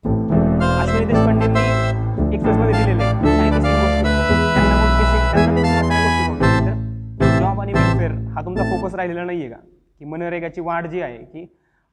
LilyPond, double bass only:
\new Staff \with { instrumentName = "Double bass" } { \clef bass \time 4/4 \key a \minor \tempo 4 = 113 a,,8 e,,4. a,,2 | d,8 a,,4. d,2 | e,8 b,,4. e,2 | a,,8 r4 a,,8 r8 a,,8 r4 |
a,,8 r2. r8 | }